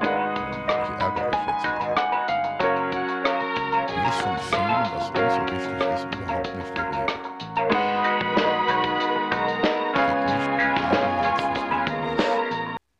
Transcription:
0.01 fingered electric bass G#1, grand piano G#3 D#4 B4, clean electric guitar D4 F4 A#4, kick, closed hi-hat
0.06 grand piano F#5
0.15 clean electric guitar D#4 F#4 B4
0.36 kick, closed hi-hat
0.52 fingered electric bass G#1, muted clean electric guitar stroke, closed hi-hat
0.68 clean electric guitar D#4 F#4 B4, cross-stick, closed hi-hat
0.84 closed hi-hat
1.00 fingered electric bass B1, grand piano B5, muted clean electric guitar stroke, kick, closed hi-hat
1.16 clean electric guitar D#4 F#4 B4, closed hi-hat
1.33 fingered electric bass A#1, grand piano G#5, muted clean electric guitar stroke, kick, closed hi-hat
1.48 grand piano G#5, muted clean electric guitar stroke
1.64 clean electric guitar D#4 F#4 B4, kick, closed hi-hat
1.80 fingered electric bass G#1, clean electric guitar D#4 F#4 B4, closed hi-hat
1.96 grand piano F#5, muted clean electric guitar stroke, cross-stick, closed hi-hat
2.12 clean electric guitar D#4 F#4 B4, closed hi-hat
2.28 fingered electric bass G1, grand piano F5, muted clean electric guitar stroke, closed hi-hat
2.44 muted clean electric guitar stroke, closed hi-hat
2.59 fingered electric bass F#1, grand piano F#3 C#4 A#4, clean electric guitar C#4 F4 A#4, kick, closed hi-hat
2.64 grand piano C#5
2.76 closed hi-hat
2.92 string section F#4 F#5, kick, closed hi-hat
3.08 muted clean electric guitar stroke, closed hi-hat
3.24 clean electric guitar C#4 F4 A#4, string section A#4 A#5, cross-stick, closed hi-hat
3.40 muted fingered electric bass stroke, closed hi-hat
3.56 fingered electric bass C#2, muted clean electric guitar stroke, kick, closed hi-hat
3.72 clean electric guitar C#4 F4 A#4, closed hi-hat
3.88 fingered electric bass A#1, string section G#4 G#5, muted clean electric guitar stroke, closed hi-hat
4.04 clean electric guitar C#4 F4 A#4
4.20 string section F#4 F#5, muted clean electric guitar stroke, kick, closed hi-hat
4.37 fingered electric bass F#1, muted clean electric guitar stroke, closed hi-hat
4.52 string section F4 F5, muted fingered electric bass stroke, muted clean electric guitar stroke, cross-stick, closed hi-hat
4.69 fingered electric bass F1, clean electric guitar C#4 F4 A#4
4.85 muted clean electric guitar stroke, closed hi-hat
5.00 fingered electric bass G1, muted clean electric guitar stroke, closed hi-hat
5.14 fingered electric bass F#1, grand piano F#3 C#4 A#4, clean electric guitar C#4 F4, kick, closed hi-hat
5.19 clean electric guitar A#4, grand piano F5
5.47 kick, closed hi-hat
5.64 fingered electric bass F#1, muted clean electric guitar stroke, closed hi-hat
5.80 clean electric guitar C#4 F4 A#4, cross-stick, closed hi-hat
6.12 fingered electric bass A#1, muted clean electric guitar stroke, kick, closed hi-hat
6.28 clean electric guitar C#4 F4 A#4, closed hi-hat
6.44 fingered electric bass G#1, muted clean electric guitar stroke, kick, closed hi-hat
6.61 muted clean electric guitar stroke, closed hi-hat
6.76 clean electric guitar C#4 F4 A#4, kick, closed hi-hat
6.93 fingered electric bass F#1, clean electric guitar C#4 F4 A#4, closed hi-hat
7.08 muted clean electric guitar stroke, cross-stick, closed hi-hat
7.24 muted clean electric guitar stroke, closed hi-hat
7.40 fingered electric bass A1, closed hi-hat
7.56 clean electric guitar C#4 F4 A#4, closed hi-hat
7.70 fingered electric bass G#1, string section D#3 G#3 B3 F#4 B4 B5, grand piano G#3 D#4 B4, kick, crash
7.75 grand piano F#5
8.04 clean electric guitar D#4 F#4 B4, closed hi-hat
8.21 fingered electric bass A#1, kick
8.36 clean electric guitar D#4 F#4 B4, snare, closed hi-hat
8.52 muted clean electric guitar stroke
8.68 fingered electric bass B1, clean electric guitar D#4 F#4 C#5, closed hi-hat
8.84 muted clean electric guitar stroke, kick, closed hi-hat
9.00 closed hi-hat
9.16 muted clean electric guitar stroke, muted fingered electric bass stroke
9.31 fingered electric bass B1, clean electric guitar D#4 F#4 B4, string section A#4 A#5, kick, closed hi-hat
9.48 muted clean electric guitar stroke, closed hi-hat
9.63 clean electric guitar D#4 F#4 B4, snare, closed hi-hat
9.94 fingered electric bass C#2, grand piano C#3 C#4 B4, string section C#3 F4 G#4 G#5, kick, snare, closed hi-hat
9.98 grand piano F5
10.11 muted clean electric guitar stroke
10.28 fingered electric bass C#2, closed hi-hat
10.59 clean electric guitar C#4 F4 B4, closed hi-hat
10.76 fingered electric bass B1, kick, snare
10.91 clean electric guitar C#4 F4 B4, snare, closed hi-hat
11.07 muted clean electric guitar stroke
11.23 fingered electric bass C#2, clean electric guitar C#4 F4 C#5, closed hi-hat
11.39 muted clean electric guitar stroke, kick
11.55 muted clean electric guitar stroke, kick, closed hi-hat
11.71 clean electric guitar C#4 F4 B4, muted fingered electric bass stroke
11.87 fingered electric bass D#2, string section A#4 A#5, muted clean electric guitar stroke, kick, closed hi-hat
12.03 muted clean electric guitar stroke
12.19 clean electric guitar C#4 F4 B4, snare, closed hi-hat
12.51 fingered electric bass A1, muted clean electric guitar stroke, closed hi-hat
12.67 muted clean electric guitar stroke

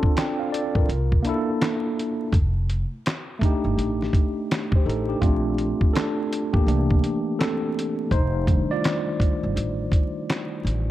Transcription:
Already playing: tine electric piano C4 D4 F4 A4
0.03 kick
0.17 tine electric piano D5 G5, snare, clap, closed hi-hat
0.39 tine electric piano C5 F5
0.52 tine electric piano A4 D5, closed hi-hat
0.75 upright bass A1, tine electric piano F4 A#4, kick
0.89 upright bass C2, closed hi-hat
1.12 kick
1.22 tine electric piano A#3 D4, closed hi-hat
1.27 tine electric piano E4 A4
1.61 snare, clap, closed hi-hat
1.99 closed hi-hat
2.33 upright bass F1, kick, closed hi-hat
2.69 closed hi-hat
3.06 snare, clap, closed hi-hat
3.39 tine electric piano A3 D4, kick
3.43 tine electric piano D#4 G4, closed hi-hat
3.65 upright bass G1
3.77 upright bass A1, closed hi-hat
4.02 snare
4.13 kick, closed hi-hat
4.51 snare, clap, closed hi-hat
4.72 tine electric piano C5, kick
4.76 tine electric piano G4
4.86 upright bass A1, tine electric piano D#4 A4, closed hi-hat
5.09 tine electric piano D4 G4
5.21 upright bass A#1, tine electric piano A3 C4 D4 F4, kick, closed hi-hat
5.58 closed hi-hat
5.81 kick
5.93 tine electric piano D4 A4, snare, closed hi-hat
5.97 clap
6.33 closed hi-hat
6.53 upright bass A1, tine electric piano A#3 G4, kick
6.67 upright bass C2, tine electric piano E3 A3 A#3 D4, closed hi-hat
6.91 kick
7.04 closed hi-hat
7.39 tine electric piano C4 A4, snare, clap, closed hi-hat
7.79 closed hi-hat
8.11 upright bass F1, tine electric piano D#4 C5, kick, closed hi-hat
8.47 tine electric piano D#3 G3 A3 D4, kick, closed hi-hat
8.71 tine electric piano F4 D5
8.84 snare, clap, closed hi-hat
9.20 kick, closed hi-hat
9.43 upright bass G1
9.56 upright bass A1, closed hi-hat
9.92 kick, closed hi-hat
10.30 snare, clap, closed hi-hat
10.65 upright bass A1, closed hi-hat

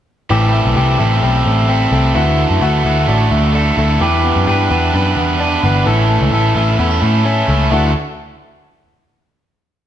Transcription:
0.30 picked electric bass A1, overdriven electric guitar A2 E3 G3 C4 E4 A4, clean electric guitar E3 G4
0.53 clean electric guitar A3
0.65 picked electric bass B1
0.76 picked electric bass C2, overdriven electric guitar G3 C4 E4 A4, clean electric guitar G4
0.99 picked electric bass A1, overdriven electric guitar G3 C4 E4 A4, clean electric guitar A3
1.22 picked electric bass B1, overdriven electric guitar G3 C4 E4 A4, clean electric guitar C4
1.46 picked electric bass A1, clean electric guitar A3
1.68 overdriven electric guitar G3 C4 E4 A4, clean electric guitar C4
1.91 picked electric bass C2, overdriven electric guitar G3 C4 E4 A4, clean electric guitar A3
2.14 picked electric bass D2, overdriven electric guitar D3 A3 E4 F#4 A4, clean electric guitar E3 F#4
2.39 clean electric guitar A3
2.50 picked electric bass F#2
2.60 picked electric bass D2, overdriven electric guitar A3 E4 F#4 A4, clean electric guitar F#4
2.83 picked electric bass D2, clean electric guitar A3, overdriven electric guitar E4 F#4 A4
3.06 picked electric bass A1, overdriven electric guitar A3 E4 F#4 A4, clean electric guitar D4
3.31 picked electric bass D2, clean electric guitar A3
3.53 overdriven electric guitar A3 E4 F#4 A4, clean electric guitar D4
3.77 picked electric bass D2, clean electric guitar A3, overdriven electric guitar E4 F#4 A4
4.00 picked electric bass E2, overdriven electric guitar E3 G3 D4 E4 B4, clean electric guitar E3 G4
4.24 clean electric guitar B3
4.36 picked electric bass F#2
4.47 picked electric bass G2, overdriven electric guitar G3 D4 E4 B4, clean electric guitar G4
4.70 picked electric bass E2, clean electric guitar B3, overdriven electric guitar D4 E4 B4
4.93 picked electric bass F#2, overdriven electric guitar G3 D4 E4 B4, clean electric guitar D4
5.17 picked electric bass E2, clean electric guitar B3
5.40 overdriven electric guitar G3 D4 E4 B4, clean electric guitar D4
5.63 picked electric bass G1, clean electric guitar B3, overdriven electric guitar D4 E4 B4
5.86 picked electric bass A1, overdriven electric guitar A2 E3 A3 C#4 E4 A4, clean electric guitar E3 A4
6.09 clean electric guitar A3
6.21 picked electric bass C#2
6.32 picked electric bass A1, overdriven electric guitar A3 C#4 E4 A4, clean electric guitar A4
6.55 picked electric bass A1, clean electric guitar A3, overdriven electric guitar A3 C#4 E4 A4
6.78 picked electric bass E2, overdriven electric guitar A3 C#4 E4 A4, clean electric guitar B3
6.91 clean electric guitar C#4
7.02 picked electric bass A2, clean electric guitar A3
7.24 overdriven electric guitar A3 C#4 E4 A4, clean electric guitar C#4
7.47 picked electric bass C#2, clean electric guitar A3, overdriven electric guitar A3 C#4 E4 A4
7.71 picked electric bass D2, overdriven electric guitar D3 A3 E4 F#4 A4, clean electric guitar E3 A3 D4 F#4

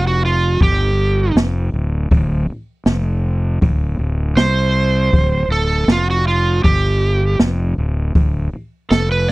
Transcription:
Already playing: fingered electric bass F1
0.07 electric slide guitar F#4
0.25 electric slide guitar F4
0.60 fingered electric bass G1, electric slide guitar G4, kick, open hi-hat
1.35 fingered electric bass F1, snare, open hi-hat
1.73 fingered electric bass D1
2.11 fingered electric bass D1, kick, open hi-hat
2.50 muted fingered electric bass stroke
2.85 fingered electric bass F1, snare, open hi-hat
3.61 fingered electric bass D1, kick, open hi-hat
3.99 fingered electric bass D1
4.36 fingered electric bass C2, electric slide guitar C5, snare, open hi-hat
5.13 fingered electric bass D1, kick, open hi-hat
5.49 fingered electric bass D1, electric slide guitar A4
5.87 fingered electric bass F1, snare, open hi-hat
5.92 electric slide guitar F4
6.10 electric slide guitar F#4
6.28 electric slide guitar F4
6.64 fingered electric bass G1, electric slide guitar G4, kick, open hi-hat
7.39 fingered electric bass F1, snare, open hi-hat
7.78 fingered electric bass D1
8.15 fingered electric bass D1, kick, open hi-hat
8.53 muted fingered electric bass stroke
8.91 fingered electric bass F1, electric slide guitar A4, snare, open hi-hat
9.12 electric slide guitar B4
9.29 electric slide guitar D5

